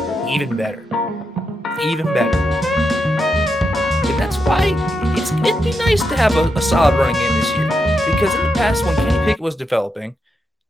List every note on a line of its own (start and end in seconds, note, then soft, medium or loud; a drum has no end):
0.00 2.29 F3 medium
0.00 2.28 G#3 medium
0.00 2.28 A#3 loud
0.07 0.18 G3 loud
0.07 0.19 C4 medium
0.07 0.19 E4 loud
0.07 0.20 A4 loud
0.18 0.33 G#3 loud
0.18 0.34 C#4 medium
0.18 0.34 F4 loud
0.18 0.34 A#4 loud
0.22 muted clean electric guitar stroke soft
0.36 0.46 F#3 medium
0.51 0.59 A#3 medium
0.51 muted clean electric guitar stroke medium
0.65 muted clean electric guitar stroke soft
0.91 1.08 G#3 medium
0.91 1.01 A#3 medium
0.91 1.08 C#4 medium
0.91 1.08 F4 medium
0.91 1.08 A#4 medium
1.08 1.16 G#3 medium
1.08 muted clean electric guitar stroke soft
1.21 muted clean electric guitar stroke soft
1.36 1.44 F#3 medium
1.36 muted clean electric guitar stroke soft
1.48 1.58 G#3 medium
1.65 1.76 G#3 medium
1.65 1.76 C#4 medium
1.65 1.77 F4 medium
1.65 1.77 A#4 medium
1.77 1.90 A#4 medium
1.77 muted clean electric guitar stroke soft
1.93 muted clean electric guitar stroke soft
2.04 2.14 F#3 medium
2.04 2.58 C#5 loud
2.20 2.33 G#3 medium
2.20 2.28 A#3 medium
2.20 2.33 C#4 medium
2.20 2.34 F4 medium
2.20 2.33 A#4 medium
2.33 2.54 D#2 medium
2.33 2.59 A#3 medium
2.33 2.60 C#4 loud
2.33 2.60 F#4 loud
2.33 2.60 A#4 loud
2.33 kick loud
2.33 closed hi-hat medium
2.50 muted clean electric guitar stroke soft
2.50 snare soft
2.62 2.72 F#3 medium
2.62 3.21 C#5 loud
2.62 closed hi-hat medium
2.76 2.86 D#2 medium
2.76 2.85 A#3 medium
2.76 muted clean electric guitar stroke medium
2.76 snare soft
2.89 muted clean electric guitar stroke soft
2.89 muted picked electric bass stroke medium
2.89 snare loud
2.89 closed hi-hat loud
3.05 3.14 D#3 loud
3.17 3.33 A#3 medium
3.17 3.29 A#3 medium
3.17 3.33 C#4 medium
3.17 3.33 F#4 medium
3.17 3.32 A#4 medium
3.17 3.49 D#5 loud
3.17 closed hi-hat medium
3.33 3.42 D#2 loud
3.33 3.43 G#3 medium
3.33 muted clean electric guitar stroke soft
3.33 snare soft
3.46 3.75 C#5 loud
3.46 muted picked electric bass stroke soft
3.46 muted clean electric guitar stroke soft
3.46 closed hi-hat medium
3.61 3.71 F#2 medium
3.61 3.70 F#3 medium
3.61 muted clean electric guitar stroke soft
3.61 kick medium
3.73 3.85 G#3 medium
3.73 3.95 A#3 medium
3.73 3.89 C#4 medium
3.73 3.88 F#4 medium
3.73 3.89 C5 medium
3.73 4.05 C#5 loud
3.73 snare soft
3.73 closed hi-hat medium
3.89 3.99 D#2 medium
3.89 muted clean electric guitar stroke soft
3.89 closed hi-hat medium
4.01 4.14 C#2 loud
4.01 4.19 A#4 loud
4.01 muted clean electric guitar stroke soft
4.01 snare loud
4.01 closed hi-hat medium
4.17 4.26 A#3 medium
4.17 4.32 G#4 medium
4.17 muted clean electric guitar stroke soft
4.17 kick medium
4.17 snare soft
4.31 4.43 C#2 medium
4.31 6.00 F#4 medium
4.31 muted clean electric guitar stroke soft
4.31 open hi-hat medium
4.46 4.57 A#3 medium
4.46 4.57 C#4 medium
4.46 4.54 C#4 medium
4.46 4.58 F#4 medium
4.46 4.58 A#4 medium
4.46 kick loud
4.58 4.80 D#2 loud
4.58 4.85 A#3 medium
4.58 4.85 C#4 medium
4.58 4.85 F#4 loud
4.58 4.85 A#4 medium
4.58 kick loud
4.58 closed hi-hat medium
4.74 muted clean electric guitar stroke soft
4.74 snare soft
4.87 4.97 F#3 medium
4.87 closed hi-hat medium
5.02 5.12 D#2 medium
5.02 5.10 A#3 medium
5.02 muted clean electric guitar stroke soft
5.02 snare soft
5.14 muted clean electric guitar stroke soft
5.14 muted picked electric bass stroke soft
5.14 snare loud
5.14 closed hi-hat loud
5.31 5.40 D#3 loud
5.42 5.53 A#3 medium
5.42 5.59 A#3 medium
5.42 5.59 C#4 medium
5.42 5.58 F#4 medium
5.42 5.58 A#4 medium
5.42 closed hi-hat medium
5.58 5.69 D#2 loud
5.58 5.67 G#3 medium
5.58 muted clean electric guitar stroke medium
5.58 snare soft
5.71 muted clean electric guitar stroke soft
5.71 muted picked electric bass stroke soft
5.71 closed hi-hat medium
5.86 5.96 F#2 medium
5.86 5.94 F#3 medium
5.86 muted clean electric guitar stroke soft
5.86 kick loud
5.98 6.09 G#3 medium
5.98 6.21 A#3 medium
5.98 6.16 C#4 medium
5.98 6.16 F#4 loud
5.98 6.16 C5 loud
5.98 snare soft
5.98 closed hi-hat medium
6.16 6.25 D#2 medium
6.16 muted clean electric guitar stroke medium
6.16 closed hi-hat medium
6.28 6.41 C#2 loud
6.28 6.41 A#4 loud
6.28 muted clean electric guitar stroke soft
6.28 snare loud
6.28 closed hi-hat medium
6.44 muted clean electric guitar stroke soft
6.44 kick medium
6.56 6.68 C#2 medium
6.56 6.66 F#3 medium
6.56 6.86 A#4 medium
6.56 snare soft
6.56 open hi-hat medium
6.71 6.80 A#3 medium
6.71 6.84 A#3 medium
6.71 6.84 C#4 medium
6.71 6.84 F#4 medium
6.71 6.86 A#4 medium
6.71 kick loud
6.84 7.06 D#2 loud
6.84 7.11 A#3 medium
6.84 7.11 C#4 loud
6.84 7.12 F#4 loud
6.84 7.12 A#4 loud
6.84 7.12 C#5 loud
6.84 kick loud
6.84 closed hi-hat medium
6.99 muted clean electric guitar stroke soft
6.99 snare soft
7.13 7.23 F#3 medium
7.13 7.70 C#5 loud
7.13 closed hi-hat medium
7.29 7.38 D#2 medium
7.29 7.37 A#3 medium
7.29 muted clean electric guitar stroke soft
7.29 snare soft
7.41 muted clean electric guitar stroke soft
7.41 snare loud
7.41 closed hi-hat loud
7.57 7.66 D#3 loud
7.69 7.79 A#3 medium
7.69 7.86 A#3 medium
7.69 7.86 C#4 medium
7.69 7.86 F#4 medium
7.69 7.85 A#4 medium
7.69 7.99 D#5 loud
7.69 closed hi-hat medium
7.85 7.95 D#2 loud
7.85 7.93 G#3 medium
7.85 muted clean electric guitar stroke soft
7.85 snare soft
7.97 8.25 C#5 loud
7.97 muted clean electric guitar stroke medium
7.97 muted picked electric bass stroke soft
7.97 closed hi-hat loud
8.13 8.22 F#2 loud
8.13 8.21 F#3 medium
8.13 muted clean electric guitar stroke soft
8.13 kick medium
8.25 8.36 G#3 medium
8.25 8.46 A#3 medium
8.25 8.42 C#4 medium
8.25 8.41 F#4 loud
8.25 8.41 C5 medium
8.25 8.56 C#5 loud
8.25 snare soft
8.25 closed hi-hat medium
8.42 8.51 D#2 medium
8.42 muted clean electric guitar stroke medium
8.55 8.66 C#2 medium
8.55 8.70 A#4 loud
8.55 muted clean electric guitar stroke soft
8.55 snare loud
8.55 closed hi-hat medium
8.70 8.78 A#3 medium
8.70 8.85 A#4 medium
8.70 muted clean electric guitar stroke soft
8.70 kick medium
8.70 snare soft
8.82 8.94 C#2 loud
8.82 9.37 C#5 loud
8.82 muted clean electric guitar stroke soft
8.82 open hi-hat medium
8.98 9.09 A#3 medium
8.98 9.06 C#4 medium
8.98 9.10 C#4 medium
8.98 9.11 F#4 medium
8.98 9.11 A#4 medium
8.98 kick loud
8.98 closed hi-hat soft
9.10 9.31 D#2 loud
9.10 9.37 A#3 medium
9.10 9.37 C#4 loud
9.10 9.37 F#4 loud
9.10 9.37 A#4 loud
9.10 kick loud
9.10 closed hi-hat medium
9.26 muted clean electric guitar stroke medium
9.26 snare soft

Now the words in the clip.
even better. Even better. And that's why it's it'd be nice to have a, a solid running game this year. Because in the past, when Kenny Pickett was developing,